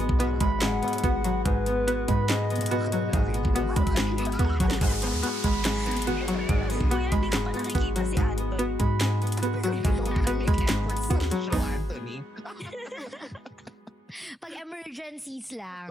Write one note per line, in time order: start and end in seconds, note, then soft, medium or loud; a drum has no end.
0.00 0.60 G#2 loud
0.00 0.62 F#3 medium
0.00 0.60 G#3 loud
0.00 0.18 B3 medium
0.00 0.82 B3 medium
0.00 0.20 F#4 medium
0.09 0.39 B1 loud
0.09 kick loud
0.20 1.02 B3 loud
0.20 1.03 F#4 medium
0.20 closed hi-hat medium
0.40 0.63 G#1 loud
0.40 1.46 G#3 medium
0.40 1.76 B5 loud
0.40 kick loud
0.40 closed hi-hat medium
0.61 0.82 F#1 loud
0.61 1.44 G#2 loud
0.61 1.45 G#3 loud
0.61 1.41 F#5 medium
0.61 snare loud
0.61 clap medium
0.61 closed hi-hat medium
0.82 1.66 B3 medium
0.82 closed hi-hat soft
0.88 closed hi-hat medium
0.93 closed hi-hat medium
0.98 closed hi-hat medium
1.04 1.44 G#1 loud
1.04 1.46 B3 loud
1.04 1.24 F#4 medium
1.04 kick loud
1.04 closed hi-hat medium
1.24 1.45 F#3 medium
1.24 1.87 F#4 medium
1.24 closed hi-hat medium
1.45 2.06 G#1 loud
1.45 2.28 G#2 loud
1.45 2.29 G#3 loud
1.45 2.25 B4 loud
1.45 kick loud
1.45 closed hi-hat medium
1.66 2.50 B3 medium
1.66 closed hi-hat medium
1.87 2.70 B3 loud
1.87 2.70 F#4 medium
1.87 closed hi-hat medium
2.08 3.09 G#2 loud
2.08 3.13 G#3 medium
2.08 3.43 B5 medium
2.08 kick loud
2.08 closed hi-hat medium
2.29 3.12 G#2 loud
2.29 3.13 G#3 loud
2.29 3.09 D#5 medium
2.29 snare loud
2.29 clap medium
2.29 closed hi-hat medium
2.50 3.34 B3 medium
2.50 closed hi-hat soft
2.56 closed hi-hat medium
2.61 closed hi-hat medium
2.66 closed hi-hat medium
2.71 3.54 B3 medium
2.71 2.92 F#4 loud
2.71 closed hi-hat medium
2.92 3.97 F#3 medium
2.92 3.55 F#4 medium
2.92 closed hi-hat medium
3.13 3.44 G#1 loud
3.13 3.96 G#2 loud
3.13 3.96 G#3 loud
3.13 kick loud
3.13 closed hi-hat medium
3.34 4.18 B3 medium
3.34 closed hi-hat medium
3.45 3.75 G#1 loud
3.45 kick loud
3.55 4.38 B3 medium
3.55 4.38 F#4 medium
3.55 closed hi-hat medium
3.76 3.86 D#2 loud
3.76 4.81 G#3 medium
3.76 5.11 B5 loud
3.76 kick loud
3.76 closed hi-hat medium
3.87 4.37 G#1 loud
3.87 kick medium
3.87 closed hi-hat medium
3.97 4.80 G#2 medium
3.97 4.80 G#3 medium
3.97 snare loud
3.97 clap loud
3.97 closed hi-hat medium
4.18 5.01 B3 medium
4.18 closed hi-hat medium
4.25 closed hi-hat medium
4.32 closed hi-hat soft
4.39 4.59 D#2 loud
4.39 4.81 B3 medium
4.39 4.60 F#4 medium
4.39 kick medium
4.39 closed hi-hat medium
4.60 4.80 G#1 loud
4.60 4.81 F#3 medium
4.60 5.22 F#4 medium
4.60 kick loud
4.60 closed hi-hat medium
4.71 snare loud
4.81 5.14 G#1 loud
4.81 5.64 G#2 medium
4.81 5.64 G#3 loud
4.81 kick loud
4.81 closed hi-hat medium
4.81 downlifter medium
5.02 5.85 B3 medium
5.02 closed hi-hat medium
5.13 5.23 D#2 loud
5.22 6.06 B3 medium
5.22 6.07 F#4 medium
5.22 closed hi-hat medium
5.44 6.45 G#1 loud
5.44 6.49 G#3 medium
5.44 6.79 B5 medium
5.44 kick loud
5.44 closed hi-hat medium
5.65 6.48 G#2 medium
5.65 6.49 G#3 loud
5.65 snare loud
5.65 clap medium
5.65 closed hi-hat medium
5.86 6.70 B3 medium
5.86 closed hi-hat soft
5.91 closed hi-hat medium
5.97 closed hi-hat medium
6.02 closed hi-hat medium
6.07 6.90 B3 medium
6.07 6.28 F#4 loud
6.07 closed hi-hat medium
6.28 7.33 F#3 medium
6.28 6.91 F#4 medium
6.28 closed hi-hat medium
6.49 6.79 G#1 loud
6.49 7.32 G#2 medium
6.49 7.32 G#3 loud
6.49 kick loud
6.49 closed hi-hat medium
6.70 7.53 B3 medium
6.70 closed hi-hat medium
6.80 7.11 B1 loud
6.80 kick loud
6.91 7.74 B3 loud
6.91 7.75 F#4 medium
6.91 closed hi-hat medium
7.12 7.34 G#1 loud
7.12 8.17 G#3 medium
7.12 8.47 B5 medium
7.12 kick medium
7.12 closed hi-hat medium
7.33 7.53 F#1 loud
7.33 8.16 G#2 medium
7.33 8.16 G#3 loud
7.33 snare loud
7.33 clap medium
7.33 closed hi-hat medium
7.53 8.37 B3 medium
7.53 closed hi-hat soft
7.59 closed hi-hat medium
7.64 closed hi-hat medium
7.70 closed hi-hat medium
7.75 8.15 G#1 loud
7.75 8.17 B3 loud
7.75 7.95 F#4 medium
7.75 kick loud
7.75 closed hi-hat medium
7.96 8.17 F#3 medium
7.96 8.58 F#4 medium
7.96 closed hi-hat medium
8.17 8.77 G#1 loud
8.17 8.99 G#2 loud
8.17 9.00 G#3 loud
8.17 kick loud
8.17 closed hi-hat medium
8.37 9.21 B3 medium
8.37 closed hi-hat medium
8.59 9.41 B3 loud
8.59 9.42 F#4 medium
8.59 closed hi-hat medium
8.79 9.81 G#2 loud
8.79 9.85 G#3 medium
8.79 10.05 B5 medium
8.79 kick loud
8.79 closed hi-hat medium
9.01 9.83 G#2 loud
9.01 9.84 G#3 loud
9.01 snare loud
9.01 clap medium
9.01 closed hi-hat medium
9.22 10.05 B3 medium
9.22 closed hi-hat soft
9.27 closed hi-hat medium
9.32 closed hi-hat medium
9.37 closed hi-hat medium
9.42 10.25 B3 medium
9.42 9.62 F#4 medium
9.42 closed hi-hat medium
9.63 10.69 F#3 medium
9.63 10.26 F#4 medium
9.63 closed hi-hat medium
9.85 10.15 G#1 loud
9.85 10.67 G#2 loud
9.85 10.67 G#3 loud
9.85 kick loud
9.85 closed hi-hat medium
10.05 10.88 B3 medium
10.05 closed hi-hat medium
10.16 10.46 G#1 loud
10.16 kick loud
10.27 11.09 B3 medium
10.27 11.09 F#4 medium
10.27 closed hi-hat medium
10.47 10.58 D#2 loud
10.47 11.51 G#3 medium
10.47 11.52 B5 loud
10.47 kick loud
10.47 closed hi-hat medium
10.58 11.08 G#1 loud
10.58 kick medium
10.58 closed hi-hat medium
10.68 11.52 G#2 loud
10.68 11.57 G#3 medium
10.68 snare loud
10.68 clap medium
10.68 closed hi-hat medium
10.89 11.50 B3 medium
10.89 closed hi-hat medium
10.97 closed hi-hat medium
11.04 closed hi-hat soft
11.10 11.31 D#2 loud
11.10 11.51 B3 medium
11.10 11.31 F#4 medium
11.10 kick loud
11.10 closed hi-hat medium
11.21 snare medium
11.31 11.51 F#3 medium
11.31 11.51 F#4 medium
11.31 closed hi-hat medium
11.50 11.91 G#1 loud
11.50 11.72 F#3 medium
11.50 11.72 G#3 medium
11.50 11.72 B3 medium
11.50 11.72 D#4 loud
11.50 11.72 F#4 medium
11.50 kick loud
11.50 floor tom loud
11.50 open hi-hat medium
11.55 11.72 G#4 loud